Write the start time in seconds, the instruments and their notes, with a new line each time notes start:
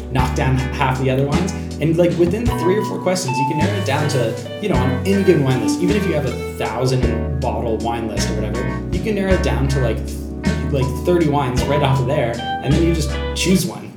Already playing: fingered electric bass C#2, tonewheel organ G#3 B3 D4 F#4, upright piano D4 F#4 G#4 B4, clean electric guitar B4
0.18 fingered electric bass D2, clean electric guitar E3 B3 D4 G#4, kick, closed hi-hat
0.57 clean electric guitar B3 D4 G#4, closed hi-hat
0.95 closed hi-hat
1.32 fingered electric bass E2, clean electric guitar D4 G#4, snare, closed hi-hat
1.37 clean electric guitar B3
1.71 closed hi-hat
2.10 snare
2.27 floor tom
2.46 fingered electric bass B2, clean electric guitar B2 F#3 A3, tonewheel organ D#3 B3 A4 F#5, upright piano B3 A4 F#5 C#6, kick, closed hi-hat
2.50 clean electric guitar D#4 B5
2.84 closed hi-hat
3.23 snare, closed hi-hat
3.28 clean electric guitar A5
3.60 fingered electric bass G#2, clean electric guitar A3 D#4, snare, closed hi-hat
3.65 clean electric guitar F#3 D5
3.98 clean electric guitar B2 F#3 A3, closed hi-hat
4.03 clean electric guitar D#4 B4
4.37 closed hi-hat
4.45 clean electric guitar D5
4.74 fingered electric bass F#2, clean electric guitar B2 F#3 A3 D#4, kick, closed hi-hat
4.81 clean electric guitar B4
5.12 clean electric guitar F#3 A3 D#4, closed hi-hat
5.20 clean electric guitar G4
5.51 closed hi-hat
5.56 clean electric guitar D4
5.88 fingered electric bass E2, clean electric guitar F#3 A3 D#4, snare, closed hi-hat
5.95 clean electric guitar G4
6.27 closed hi-hat
6.31 clean electric guitar A4
6.65 closed hi-hat
7.01 fingered electric bass D#2, clean electric guitar B2 F#3 A3 D#4, tonewheel organ A3 C#4 D#4 F#4, upright piano D#4 F#4 A4 C#5, kick, closed hi-hat
7.42 closed hi-hat
7.80 closed hi-hat
8.16 fingered electric bass B1, clean electric guitar A3 D#4, snare, closed hi-hat
8.20 clean electric guitar F#3
8.54 clean electric guitar B2 F#3 A3 D#4, closed hi-hat
8.93 kick, snare, closed hi-hat
9.29 fingered electric bass C#2, clean electric guitar B2 F#3 A3 D#4, kick, closed hi-hat
9.68 clean electric guitar F#3 A3 D#4, closed hi-hat
10.08 closed hi-hat
10.44 fingered electric bass D#2, clean electric guitar F#3 A3 D#4, snare, closed hi-hat
10.81 upright piano B5, closed hi-hat
11.21 closed hi-hat
11.56 fingered electric bass E2, clean electric guitar E3 B3 D4 G#4, upright piano G#3 E4 B4 D5, tonewheel organ G#3 C4 D4 G4, kick, closed hi-hat
11.62 clean electric guitar B5
11.95 tonewheel organ G#3 B3 D4 E4, closed hi-hat
12.34 closed hi-hat
12.39 clean electric guitar G5
12.70 fingered electric bass C#2, clean electric guitar B3 D4 G#4, snare, closed hi-hat
12.76 clean electric guitar D5
13.09 clean electric guitar E3 B3 D4 G#4, closed hi-hat
13.14 clean electric guitar B4
13.47 clean electric guitar D5, snare, closed hi-hat